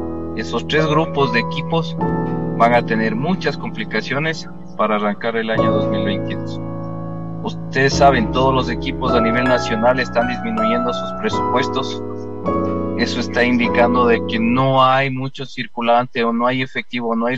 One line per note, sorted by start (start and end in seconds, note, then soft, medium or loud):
0.00 2.05 E2 soft
0.00 2.05 G#3 soft
0.00 2.00 B3 soft
0.00 2.05 E4 soft
0.00 2.02 F#4 soft
0.00 2.05 G#4 soft
0.00 1.19 B4 soft
0.00 0.75 D#5 medium
0.00 2.05 G#5 medium
0.00 1.18 B5 medium
0.00 0.79 D#6 medium
0.77 1.17 C#5 medium
0.77 1.19 C#6 medium
1.18 1.98 B4 soft
1.18 2.02 B5 medium
1.98 5.54 B1 soft
1.98 5.54 E3 soft
1.98 5.55 B3 soft
1.98 5.55 C#4 soft
1.98 5.56 A4 medium
1.98 5.59 A5 medium
2.02 5.56 F#4 soft
5.55 7.90 A1 soft
5.55 7.91 E3 soft
5.55 7.91 B3 soft
5.55 7.91 C#4 soft
5.55 7.92 A4 soft
5.55 9.06 C#5 medium
5.55 9.09 C#6 medium
7.91 9.04 C#2 medium
7.91 9.05 E3 soft
7.91 9.05 C#4 soft
7.91 9.06 D#4 soft
7.91 9.06 G#4 soft
9.05 11.27 B1 soft
9.05 11.28 F#3 soft
9.05 11.28 C#4 soft
9.05 11.29 F#4 soft
9.05 11.29 A4 soft
9.05 9.47 E6 medium
9.10 9.45 E5 medium
9.46 10.18 G#5 medium
9.46 10.22 G#6 medium
10.21 10.57 F#5 medium
10.21 10.59 F#6 medium
10.57 11.30 E5 medium
10.57 11.33 E6 medium
11.30 12.43 G#2 soft
11.30 12.43 G#3 soft
11.30 12.44 B3 soft
11.30 12.44 F#4 soft
11.30 12.44 G#4 soft
11.30 12.44 B4 medium
11.30 12.47 B5 medium
12.44 13.60 F#2 soft
12.44 13.61 A3 soft
12.44 13.61 B3 soft
12.44 13.61 E4 soft
12.44 13.62 C#5 medium
12.44 13.65 C#6 medium
12.48 13.62 G#4 soft
13.62 14.61 F#2 soft
13.62 14.61 A3 soft
13.62 14.61 B3 soft
13.62 14.61 E4 soft
13.62 14.61 G#4 soft
13.62 14.61 B4 medium
13.62 14.61 B5 medium